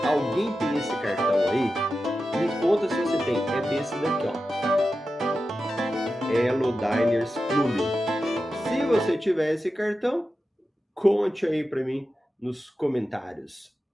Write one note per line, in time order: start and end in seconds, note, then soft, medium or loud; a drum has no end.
0.00 0.29 A2 medium
0.00 0.30 E3 medium
0.00 0.15 A3 medium
0.00 0.31 A3 medium
0.00 0.12 C4 loud
0.00 0.31 C4 medium
0.00 0.17 E4 medium
0.00 0.16 E4 medium
0.00 0.13 E4 loud
0.00 0.44 A4 medium
0.00 0.20 B4 medium
0.00 0.13 C5 loud
0.04 0.31 E4 loud
0.04 0.13 A5 medium
0.18 0.61 E4 medium
0.18 0.46 E4 medium
0.18 0.61 C5 medium
0.32 0.87 E2 medium
0.32 0.73 A3 medium
0.47 0.60 E4 medium
0.60 0.88 E3 medium
0.60 0.88 A3 medium
0.60 0.70 C4 loud
0.60 0.88 C4 loud
0.60 0.70 E4 medium
0.60 0.74 E4 medium
0.60 0.89 E4 medium
0.60 0.70 C5 medium
0.60 0.70 A5 loud
0.75 0.89 E4 medium
0.75 0.89 A4 medium
0.75 0.92 F#5 medium
0.89 1.44 G2 medium
0.89 1.30 B3 medium
0.89 1.04 B4 medium
0.89 1.04 G5 loud
1.04 1.17 G4 medium
1.04 1.20 E5 medium
1.17 1.45 D3 medium
1.17 1.46 G3 medium
1.17 1.27 B3 medium
1.17 1.46 B3 medium
1.17 1.27 G4 medium
1.17 1.33 G4 medium
1.17 1.46 G4 loud
1.17 1.59 A4 medium
1.17 1.28 D5 medium
1.17 1.33 D5 medium
1.17 1.28 G5 loud
1.33 1.60 D4 medium
1.33 1.47 A4 medium
1.33 1.49 F#5 loud
1.47 1.74 F#2 medium
1.47 1.88 B3 medium
1.47 1.76 B4 medium
1.47 1.77 G5 loud
1.62 1.89 D4 medium
1.75 2.03 G2 medium
1.75 1.85 B3 medium
1.75 1.85 G4 medium
1.75 2.04 G4 medium
1.75 1.91 G4 medium
1.75 1.90 D5 medium
1.75 1.85 D5 medium
1.75 1.85 G5 loud
1.91 2.04 D4 medium
1.91 2.05 D4 medium
1.91 2.06 B4 medium
2.04 2.59 A2 medium
2.04 2.45 A3 medium
2.04 2.19 E4 medium
2.04 2.19 C5 medium
2.19 2.47 E4 medium
2.19 2.32 G4 medium
2.19 2.34 E5 medium
2.33 2.60 E3 medium
2.33 2.61 A3 medium
2.33 2.42 C4 medium
2.33 2.61 C4 medium
2.33 2.42 E4 medium
2.33 2.61 E4 medium
2.33 2.74 A4 medium
2.33 2.43 C5 loud
2.33 2.48 C5 medium
2.33 2.47 G5 loud
2.33 2.43 A5 medium
2.48 2.76 E4 medium
2.48 2.61 A4 medium
2.48 2.64 F#5 medium
2.62 3.17 E2 medium
2.62 3.02 A3 medium
2.62 2.77 A4 medium
2.62 2.76 E5 medium
2.76 2.90 E4 medium
2.76 2.91 A4 medium
2.76 muted resonator guitar played with a steel bar stroke medium
2.90 3.05 E3 medium
2.90 3.05 A3 medium
2.90 3.00 C4 medium
2.90 3.05 C4 loud
2.90 3.00 E4 medium
2.90 3.05 E4 medium
2.90 3.06 E4 medium
2.90 3.04 E4 medium
2.90 3.05 C5 medium
2.90 3.00 C5 loud
2.90 3.00 A5 medium
3.05 3.19 C4 medium
3.05 3.19 E4 medium
3.05 3.19 G4 medium
3.05 3.21 E5 loud
3.19 3.74 G2 medium
3.19 3.47 B3 medium
3.19 3.34 G4 medium
3.19 3.34 D5 loud
3.34 3.74 D4 medium
3.34 3.47 D4 medium
3.34 3.43 B4 medium
3.47 3.75 D3 medium
3.47 3.75 G3 medium
3.47 3.57 B3 medium
3.47 3.76 B3 medium
3.47 3.76 B3 loud
3.47 3.57 G4 loud
3.47 3.76 G4 medium
3.47 3.57 D5 loud
3.47 3.58 G5 medium
3.63 4.03 G4 medium
3.63 3.77 A4 medium
3.63 3.78 F#5 medium
3.77 4.04 D3 medium
3.77 4.18 B3 medium
3.77 3.92 G4 medium
3.77 3.91 E5 medium
3.92 4.05 F#4 medium
3.92 4.32 A4 medium
3.92 4.05 D5 medium
4.05 4.19 D3 medium
4.05 4.20 G3 medium
4.05 4.14 B3 medium
4.05 4.20 B3 medium
4.05 4.14 G4 medium
4.05 4.46 G4 medium
4.05 4.19 G4 loud
4.05 4.15 D5 loud
4.05 4.15 G5 loud
4.20 4.35 B3 soft
4.20 4.60 D4 medium
4.20 4.34 G4 medium
4.34 4.89 G2 medium
4.34 4.62 B3 medium
4.49 4.77 G4 medium
4.49 4.62 B4 medium
4.49 4.65 G5 loud
4.62 4.77 D3 medium
4.62 4.77 G3 medium
4.62 4.72 B3 loud
4.62 5.04 B3 medium
4.62 4.78 B3 medium
4.62 4.72 G4 medium
4.62 4.76 G4 medium
4.62 4.78 B4 medium
4.62 4.72 D5 medium
4.62 4.77 F#5 medium
4.62 4.72 G5 medium
4.77 4.92 B3 soft
4.77 4.91 G4 medium
4.77 4.91 G4 loud
4.77 5.18 G4 medium
4.77 4.86 E5 loud
4.92 5.19 D3 medium
4.92 5.32 D4 medium
5.07 5.35 A4 medium
5.20 5.34 D3 medium
5.20 5.35 G3 loud
5.20 5.29 B3 medium
5.20 5.49 B3 medium
5.20 5.35 B3 medium
5.20 5.30 G4 medium
5.20 5.33 G4 loud
5.20 5.30 D5 loud
5.20 5.30 G5 loud
5.34 5.49 B3 medium
5.34 5.48 G4 medium
5.34 5.49 A4 medium
5.49 6.04 A2 medium
5.49 5.77 A3 medium
5.59 5.69 D5 medium
5.59 5.70 B5 medium
5.64 5.92 E4 medium
5.69 5.77 C5 medium
5.69 5.79 A5 medium
5.77 5.92 E3 medium
5.77 5.92 A3 medium
5.77 6.18 A3 medium
5.77 5.87 C4 medium
5.77 5.93 C4 medium
5.77 5.87 E4 loud
5.77 5.91 E4 medium
5.77 5.87 C5 loud
5.77 5.93 C5 medium
5.77 5.92 G5 medium
5.77 5.87 A5 loud
5.92 6.07 C4 medium
5.92 6.05 E4 medium
5.92 6.06 A4 medium
5.92 6.08 F#5 loud
6.06 6.34 B2 medium
6.06 6.34 E4 medium
6.06 6.22 A4 medium
6.06 6.21 E5 medium
6.21 6.34 C4 medium
6.21 6.48 A4 medium
6.21 6.30 A4 medium
6.34 6.62 A2 medium
6.34 6.44 C4 medium
6.34 6.44 E4 medium
6.34 6.64 E4 medium
6.34 6.45 C5 loud
6.34 6.45 A5 medium
6.50 6.64 A4 medium
6.64 7.18 G2 medium
6.64 6.91 B3 medium
6.79 7.19 D4 medium
6.91 7.07 D3 medium
6.91 7.07 G3 medium
6.91 7.01 B3 medium
6.91 7.20 B3 medium
6.91 7.07 B3 medium
6.91 7.02 G4 medium
6.91 7.06 G4 medium
6.91 7.02 D5 loud
6.91 7.02 G5 loud
7.07 7.21 B3 soft
7.07 7.21 G4 medium
7.07 7.47 G4 medium
7.21 7.48 D3 medium
7.21 7.62 B3 medium
7.36 7.50 E4 medium
7.36 7.76 A4 medium
7.36 7.51 C5 medium
7.49 7.64 D3 medium
7.49 7.64 G3 medium
7.49 7.59 B3 medium
7.49 7.65 B3 loud
7.49 7.59 G4 medium
7.49 7.64 G4 medium
7.49 7.79 G4 medium
7.49 7.63 G4 loud
7.49 7.64 D5 medium
7.49 7.59 D5 medium
7.49 7.59 G5 loud
7.64 7.78 B3 medium
7.64 7.79 B3 medium
7.64 7.78 F#4 medium
7.64 7.78 G4 medium
7.64 7.80 D#5 medium
7.78 8.33 A2 medium
7.78 8.19 A3 medium
7.78 8.22 A4 medium
7.78 8.22 E5 loud
7.94 8.21 E4 medium
8.06 8.34 E3 medium
8.06 8.35 A3 medium
8.06 8.16 C4 medium
8.06 8.35 C4 medium
8.06 8.17 E4 medium
8.06 8.35 E4 medium
8.06 8.35 A4 medium
8.06 8.17 C5 loud
8.06 8.17 A5 loud
8.22 8.62 E4 medium
8.22 8.36 F#4 medium
8.22 8.38 D5 loud
8.36 8.91 E2 medium
8.36 8.51 E4 medium
8.36 8.77 A4 medium
8.36 8.51 C5 medium
8.51 8.64 G3 medium
8.51 8.91 A3 medium
8.51 8.60 E4 medium
8.64 8.92 E3 medium
8.64 8.93 A3 medium
8.64 8.74 C4 medium
8.64 8.93 C4 medium
8.64 8.74 E4 medium
8.64 8.94 E4 medium
8.64 8.93 E4 loud
8.64 8.74 C5 medium
8.64 8.75 A5 medium
8.80 8.94 A4 medium
8.93 9.05 A2 medium
8.93 9.06 E3 medium
8.93 9.08 A3 medium
8.93 9.06 A3 medium
8.93 9.05 C4 medium
8.93 9.06 C4 medium
8.93 9.09 C4 medium
8.93 9.06 E4 medium
8.93 9.08 E4 medium
8.93 9.06 E4 medium
8.93 9.08 A4 medium
8.93 9.06 C5 medium
8.93 9.06 A5 medium
8.98 9.10 E4 medium
8.98 9.11 A4 medium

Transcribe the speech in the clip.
Alguém tem esse cartão aí? Me conta se você tem. É desse daqui, ó. Elo Diners Club. Se você tiver esse cartão, conte aí para mim nos comentários